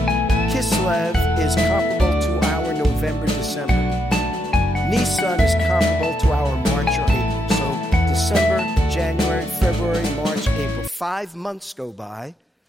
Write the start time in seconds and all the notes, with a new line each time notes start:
Already playing: B1 B2 E3 A3 E4 A4 B4 E5
0.08 E3 A3 B3 E4 G#5, snare
0.29 A1 A2 E3 A3 B3 E4 A4 B4 E5 G#5, kick, snare
0.41 A5
0.49 A3 B3 E4, snare
0.72 A2 E3 A3 B3 E4 A4 B4 E5 A5, snare, hi-hat pedal
0.92 A3 B3 E4, snare
1.04 snare
1.14 E1 E3 A3 B3 E4 A4 B4 E5 F#5, kick, snare
1.36 A4 B4 E5, snare
1.56 A2 E3 A3 B3 E4 A4 B4 E5, snare, hi-hat pedal
1.78 A3 B3 E4, snare
1.89 snare
1.99 D2 D3 F#3 A3 D4 F#4 A4 D5, kick, snare
2.21 A3 D4 F#4, snare
2.41 D3 A3 D4 F#4 A4 E5 F#5, snare, hi-hat pedal
2.45 F#4
2.63 A3 D4 F#4, snare
2.75 snare
2.83 A1 D3 A3 D4 F#4 A4 D5, kick, snare
2.88 F#4
3.05 F#4 A4 D5, snare
3.26 D3 A3 D4 F#4 A4 D5, snare, hi-hat pedal
3.48 A3 D4 F#4, snare
3.68 B1 B2 F#3 A3 B3 D4 F#4 B4 D5 F#5, kick, snare
3.89 A3 D4 F#4, snare
4.11 B2 F#3 A3 D4 F#4 B4 D5 A5, snare, hi-hat pedal
4.33 A3 D4 F#4, snare
4.43 snare
4.53 F#1 F#3 A3 D4 F#4 B4 D5 G#5, kick, snare
4.57 F#4
4.75 F#4 B4 D5 F#5, snare
4.96 B2 F#3 A3 D4 F#4 B4 D5, snare, hi-hat pedal
5.18 A3 D4 F#4 F#5, snare
5.28 snare
5.38 E2 B2 E3 A3 B3 E4 A4 B4 E5, kick, snare
5.59 A3 B3 E4 E5, snare
5.64 E3
5.81 E2 B2 E3 A3 B3 E4 A4 B4 D5, snare, hi-hat pedal
6.02 E3 A3 B3 E4 A5, snare
6.23 C#2 E3 A3 B3 E4 A4 B4 C#5, kick, snare
6.44 A4 B4 F#5, snare
6.65 B1 E2 B2 E3 A3 B3 E4 A4 B4 C#5, snare, hi-hat pedal
6.86 E3 A3 B3 E4 G#5, snare
7.07 A1 A2 E3 A3 B3 E4 A4 B4 E5 A5, kick, snare
7.28 A3 B3 E4, snare
7.49 A2 E3 A3 B3 E4 A4 B4 C#5 A5, snare, hi-hat pedal
7.70 A3 B3 E4, snare
7.82 snare
7.91 E2 E3 A3 B3 E4 A4 B4 C#5 F#5, kick, snare
8.12 A4 B4 E5, snare
8.34 A2 E3 A3 B3 E4 A4 B4 E5, snare, hi-hat pedal
8.55 A3 B3 E4 A5, snare
8.67 snare
8.76 D2 D3 F#3 A3 D4 F#4 A4 D5 F#5, kick, snare
8.97 A3 D4 F#4, snare
9.19 D3 A3 D4 F#4 A4 D5 F#5, snare, hi-hat pedal
9.40 A3 D4 F#4, snare
9.61 A1 D3 A3 D4 F#4 A4 D5 F#5, kick, snare
9.72 snare
9.83 A4 D5 F#5
9.93 snare
10.03 D3 A3 D4 F#4 A4 D5 F#5, snare, hi-hat pedal
10.25 A3 D4 F#4 B5, snare
10.36 snare
10.46 A1 A2 E3 A3 C#4 E4 C#5, kick, snare, crash
10.57 snare
10.68 A3 C#4 E4, snare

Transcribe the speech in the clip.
Kislev is comparable to our November, December. Nisan is comparable to our March or April. So December, January, February, March, April. Five months go by